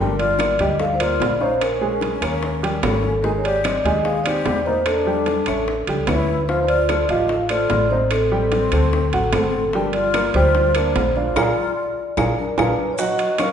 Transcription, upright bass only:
0.00 0.55 G1 medium
0.59 1.16 D2 medium
1.20 2.16 A#1 medium
2.22 2.79 D#2 medium
2.82 3.78 G#1 medium
3.84 4.41 D#2 medium
4.45 5.41 E2 medium
5.47 5.85 A1 medium
5.87 6.06 C#2 medium
6.08 7.03 D2 medium
7.09 7.66 A1 medium
7.70 8.66 A1 medium
8.72 9.10 D2 medium
9.13 9.32 A1 medium
9.33 10.28 G1 medium
10.34 10.91 D2 medium
10.95 11.33 A#1 medium
11.36 11.51 A#1 medium
12.17 12.32 A#1 medium
12.58 12.73 A#1 medium

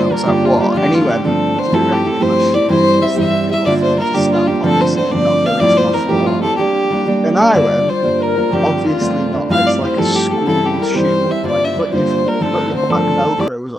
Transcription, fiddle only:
0.00 0.14 C5 medium
0.12 0.30 A#4 medium
0.28 0.47 G4 medium
0.45 0.62 F4 medium
0.61 0.70 G4 medium
0.70 0.79 F4 medium
0.77 0.96 G4 medium
0.95 1.12 F4 medium
1.10 1.25 G4 medium
1.26 1.60 A4 medium
1.59 1.76 C5 loud
1.74 1.94 A4 medium
1.92 2.09 G4 medium
2.07 2.23 A4 medium
2.22 2.56 C5 loud
2.54 2.70 D5 medium
2.70 3.04 C5 loud
3.02 3.18 E5 medium
3.18 3.49 E5 loud
3.50 3.65 E5 medium
3.66 3.74 D5 medium
3.82 3.97 C5 medium
3.99 4.16 A#4 medium
4.14 4.32 G4 medium
4.33 4.49 F4 medium
4.47 4.63 G4 medium
4.65 4.83 A4 loud
4.81 4.96 C5 medium
4.96 5.13 C5 medium
5.11 5.47 D5 loud
5.46 5.61 F5 loud
5.60 5.78 D5 loud
5.77 5.95 C5 loud
5.94 6.11 A#4 medium
6.09 6.28 G4 medium
6.26 6.41 F4 medium
6.42 6.56 A4 medium
6.57 7.35 G4 medium
7.54 7.90 D5 medium
7.89 8.24 C5 medium
8.22 8.55 A#4 medium
8.53 8.77 G4 medium
8.77 8.88 G4 medium
8.86 9.34 F4 medium
9.51 9.68 F5 loud
9.67 9.82 D5 medium
9.83 10.00 C5 medium
9.98 10.17 A4 medium
10.15 10.32 G4 medium
10.31 10.46 A4 medium
10.47 10.67 A4 medium
10.65 10.83 G4 medium
10.82 10.96 A#4 medium
10.96 11.32 C5 medium
11.31 11.45 E5 medium
11.46 11.66 D5 medium
11.64 11.81 E5 medium
11.80 11.93 D5 medium
11.94 12.29 C5 medium
12.28 12.44 A#4 medium
12.42 12.74 A4 medium
12.76 12.92 C5 medium
12.90 13.41 A4 medium
13.39 13.48 D5 medium

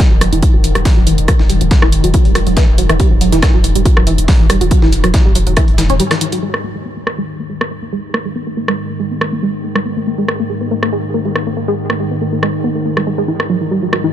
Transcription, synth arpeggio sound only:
0.11 0.13 F#3 medium
0.21 0.28 F#3 medium
0.32 0.38 E3 loud
0.54 0.58 F#3 medium
0.64 0.68 E3 medium
0.75 0.81 G3 medium
0.85 0.88 F#3 medium
0.97 1.03 F#3 medium
1.07 1.14 E3 loud
1.28 1.33 F#3 medium
1.40 1.44 E3 medium
1.50 1.56 G3 medium
1.61 1.64 F#3 medium
1.71 1.78 F#3 medium
1.82 1.88 E3 loud
2.04 2.08 F#3 medium
2.14 2.18 E3 medium
2.25 2.31 G3 medium
2.35 2.38 F#3 medium
2.47 2.53 F#3 medium
2.57 2.64 E3 loud
2.78 2.83 F#3 medium
2.90 2.94 E3 medium
3.00 3.06 G3 medium
3.11 3.13 F#3 medium
3.21 3.28 F#3 medium
3.32 3.38 E3 loud
3.54 3.58 F#3 medium
3.64 3.69 E3 medium
3.75 3.81 G3 medium
3.86 3.88 F#3 medium
3.97 4.03 F#3 medium
4.07 4.14 E3 loud
4.28 4.33 F#3 medium
4.40 4.44 E3 medium
4.50 4.56 G3 medium
4.61 4.63 F#3 medium
4.71 4.78 F#3 medium
4.83 4.89 E3 loud
5.04 5.08 F#3 medium
5.14 5.19 E3 medium
5.25 5.31 G3 medium
5.36 5.38 F#3 medium
5.47 5.53 F#3 medium
5.57 5.64 E3 loud
5.79 5.83 E3 medium
5.90 5.94 C#4 loud
6.00 6.03 G3 medium
6.11 6.15 E3 medium
6.21 6.24 E3 medium
6.33 6.39 F#3 medium
6.43 6.49 G#3 loud
6.64 6.69 A#3 medium
6.75 6.79 G#3 medium
6.86 6.92 B3 medium
6.97 6.99 A#3 medium
7.07 7.14 A#3 medium
7.18 7.24 G#3 loud
7.40 7.44 A#3 medium
7.50 7.54 G#3 medium
7.61 7.67 B3 medium
7.71 7.74 A#3 medium
7.83 7.88 A#3 medium
7.93 7.99 G#3 loud
8.14 8.19 A#3 medium
8.25 8.29 G#3 medium
8.36 8.42 B3 medium
8.47 8.49 A#3 medium
8.57 8.64 A#3 medium
8.68 8.74 G#3 loud
8.90 8.94 A#3 medium
9.00 9.04 G#3 medium
9.11 9.17 B3 medium
9.21 9.24 A#3 medium
9.33 9.38 A#3 medium
9.43 9.49 G#3 loud
9.64 9.69 A#3 medium
9.75 9.79 G#3 medium
9.85 9.92 B3 medium
9.97 9.99 A#3 medium
10.07 10.14 A#3 medium
10.18 10.24 G#3 loud
10.40 10.44 A#3 medium
10.50 10.54 G#3 medium
10.61 10.67 B3 medium
10.71 10.74 A#3 medium
10.83 10.88 A#3 medium
10.93 10.99 G#3 loud
11.14 11.19 A#3 medium
11.25 11.29 G#3 medium
11.35 11.42 B3 medium
11.47 11.49 A#3 medium
11.57 11.64 A#3 medium
11.68 11.74 G#3 loud
11.90 11.94 A#3 medium
12.00 12.04 G#3 medium
12.11 12.17 B3 medium
12.21 12.24 A#3 medium
12.33 12.39 A#3 medium
12.43 12.49 G#3 loud
12.64 12.69 B3 loud
12.75 12.78 A#3 medium
12.85 12.90 A#3 medium
12.97 13.01 G#3 medium
13.07 13.10 G#3 loud
13.18 13.22 G#3 loud
13.28 13.35 E3 loud
13.50 13.54 F#3 medium
13.61 13.65 E3 medium
13.71 13.78 G3 medium
13.83 13.85 F#3 medium
13.93 13.99 F#3 medium
14.04 14.10 E3 loud

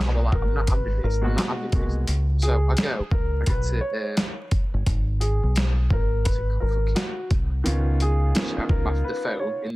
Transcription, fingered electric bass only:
0.00 0.29 B1 loud
0.33 0.99 G#1 medium
1.04 1.35 G#1 loud
1.73 2.04 C2 medium
2.08 2.74 C#2 loud
3.00 muted fingered electric bass stroke soft
3.12 3.43 C#2 loud
3.47 3.79 B1 loud
4.74 4.86 G1 medium
4.87 5.39 G#1 loud
5.43 5.87 B1 loud
5.91 6.57 G#1 loud
6.62 6.93 G#1 loud
7.31 7.62 C2 loud
7.66 8.32 C#2 loud
8.58 muted fingered electric bass stroke soft
8.70 9.01 C#2 medium

